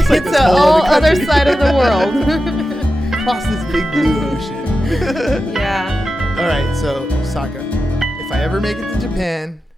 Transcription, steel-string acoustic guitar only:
0.07 E3 G3 C#4 E4
0.28 G3 C#4 E4
0.39 A2 E3 G3 C#4 E4
0.57 G3 C#4 E4
0.70 E3 G3 C#4 E4
0.88 G3 C#4 E4
1.01 A2 E3 G3 C#4 E4
1.18 G3 C#4 E4
1.30 E3 G3 C#4 E4
1.49 G3 C#4 E4
1.60 D3 A3 C4 F#4
1.78 A3 C4 F#4
1.90 D3 A3 C4 F#4
2.09 A3 C4 F#4
2.21 D3 A3 C4 F#4
2.39 A3 C4 F#4
2.51 D3 A3 C4 F#4
2.70 A3 C4 F#4
2.82 D3 A3 C4 F#4
3.01 A3 C4 F#4
3.14 D3 A3 C4 F#4
3.32 A3 C4 F#4
3.43 D3 A3 C4 F#4
3.62 A3 C4 F#4
3.75 D3 A3 C4 F#4
3.94 A3 C4 F#4
4.06 A2 E3 G3 C#4 E4
4.24 G3 C#4 E4
4.36 E3 G3 C#4 E4
4.54 G3 C#4 E4
4.66 A2 E3 G3 C#4 E4
4.83 G3 C#4 E4
4.96 E3 G3 C#4 E4
5.14 G3 C#4 E4
5.27 A2 E3 G3 C#4 E4
5.46 G3 C#4 E4
5.56 E3 G3 C#4
5.75 G3 C#4 E4
5.88 A2 E3 G3 C#4 E4
6.06 G3 C#4 E4
6.17 E3 G3 C#4 E4
6.36 G3 C#4 E4
6.49 E2 B2 E3 G#3 D4 E4
6.67 E3 G#3 D4 E4
6.78 E3 G#3 D4 E4
6.99 E3 G#3 D4 E4
7.10 E2 B2 E3 G#3 D4 E4
7.28 E3 G#3 D4 E4
7.41 E3 G#3 D4 E4
7.59 E3 G#3 D4 E4
7.71 E2 B2 E3 G#3 D4 E4
7.89 E3 G#3 D4 E4
8.00 E3 G#3 D4 E4
8.19 E3 G#3 D4 E4
8.32 E2 B2 E3 G#3 D4 E4
8.50 E3 G#3 D4 E4
8.62 E3 G#3 D4 E4
8.80 E3 G#3 D4 E4
8.93 A2 E3 G3 C#4 E4
9.11 G3 C#4 E4

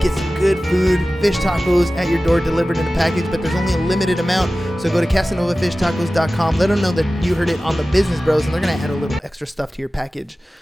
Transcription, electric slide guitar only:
Already playing: A4
0.17 A4
0.64 A#4
0.87 A#4
1.34 C#5
2.04 A4
2.75 A4
3.45 B4
9.13 B4

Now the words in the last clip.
Get some good food, fish tacos at your door delivered in a package, but there's only a limited amount. So go to casanovafishtacos.com. Let them know that you heard it on the Business Bros, and they're going to add a little extra stuff to your package.